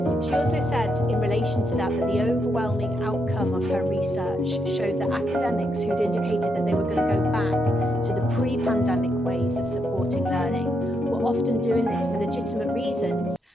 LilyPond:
<<
  \new Staff \with { instrumentName = "Felt piano" } { \time 3/4 \key ges \lydian \tempo 4 = 109 << { r8 ges''16 r2 r16 | r8 e''16 r2 r16 | r8 des''16 r2 r16 | r8 f''16 r2 r16 |
r8 ges''16 r2 r16 | r8 e''16 r2 r16 | r16 ges''8 r2 r16 | r16 aes''8 r2 r16 | } \\ { ees''16 bes'16 ees''16 bes,16 ges''16 bes'16 <ees'' ges''>16 bes,16 ges''16 bes'16 <ees'' ges''>16 bes,16 | b'16 gis'16 b'16 b,16 e''16 gis'16 <b' e''>16 b,16 e''16 gis'16 <b' e''>16 b,16 | bes'16 ges'16 bes'16 des16 des''16 ges'16 <bes' des''>16 des16 des''16 ges'16 <bes' des''>16 des16 | des''16 aes'16 des''16 f16 f''16 aes'16 <des'' f''>16 f16 f''16 aes'16 <des'' f''>16 f16 |
ees''16 bes'16 ees''16 bes,16 ges''16 bes'16 <ees'' ges''>16 bes,16 ges''16 bes'16 <ees'' ges''>16 bes,16 | b'16 gis'16 b'16 b,16 e''16 gis'16 <b' e''>16 b,16 e''16 gis'16 <b' e''>16 b,16 | des''8 bes'16 ges''16 des''16 ges'16 bes'16 des''16 bes'16 ges'16 des''16 bes'16 | f''8 des''16 aes''16 f''16 aes'16 des''16 f''16 des''16 aes'16 f''16 des''16 | } >> }
  \new Staff \with { instrumentName = "Felt piano" } { \clef bass \time 3/4 \key ges \lydian ees,2. | e,2. | ges,8 des'4 r4. | f,8 des'4 r4. |
ees,8 ees'4 r4. | e,8 b4 r4. | \tuplet 3/2 { ges,8 des8 bes8 des'4 des'8 bes8 des8 bes8 } | \tuplet 3/2 { f,8 f8 aes8 des'4 des'8 aes8 f8 aes8 } | }
>>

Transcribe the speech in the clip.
She also said, in relation to that, that the overwhelming outcome of her research showed that academics who'd indicated that they were going to go back to the pre pandemic ways of supporting learning were often doing this for legitimate reasons.